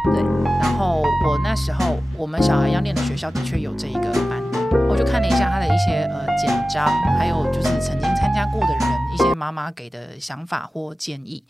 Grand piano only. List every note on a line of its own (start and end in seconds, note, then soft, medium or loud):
0.00 0.40 A#5 medium
0.05 0.40 G#3 medium
0.05 0.40 C4 soft
0.05 0.40 D#4 soft
0.05 0.40 G4 medium
0.45 0.99 G#5 medium
1.04 1.22 A#5 medium
1.24 1.77 C6 medium
2.38 2.73 G#3 medium
2.38 2.73 C4 medium
2.38 2.74 D#4 medium
2.38 2.74 F4 medium
3.95 4.13 F4 medium
4.16 4.52 G4 medium
4.54 4.72 A4 medium
4.72 5.06 A#3 medium
4.72 5.07 C4 soft
4.72 5.07 E4 soft
4.72 5.07 G4 medium
4.72 4.92 A#4 medium
4.94 5.11 C#5 medium
5.14 5.31 E5 medium
5.32 5.68 G5 medium
5.70 5.88 F5 medium
5.90 6.27 E5 medium
6.28 6.46 F5 medium
6.49 6.85 G5 medium
6.86 7.05 A#5 loud
7.03 7.07 G5 medium
7.07 7.44 G#5 medium
7.44 7.63 C5 medium
7.65 8.02 D#5 medium
8.03 8.22 G5 medium
8.23 8.60 G#5 medium
8.62 8.80 A5 medium
8.82 9.19 A#5 medium
9.19 9.34 A#3 medium
9.19 9.34 C4 medium
9.19 9.34 E4 medium
9.19 9.34 G4 medium
9.19 9.34 C6 loud